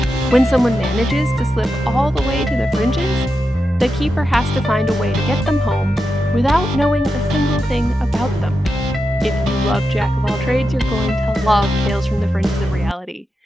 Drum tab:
CC |x-------|--------|--------|--------|
HH |--o-o-o-|o-o-o-o-|o-o-o-o-|o-o-o-o-|
SD |--o---o-|--o---o-|--o---o-|--o---o-|
BD |o-------|o-------|o-------|o-------|

CC |--------|--------|
HH |o-o-o-o-|o-o-o-o-|
SD |--o---o-|--o---o-|
BD |o-------|o-------|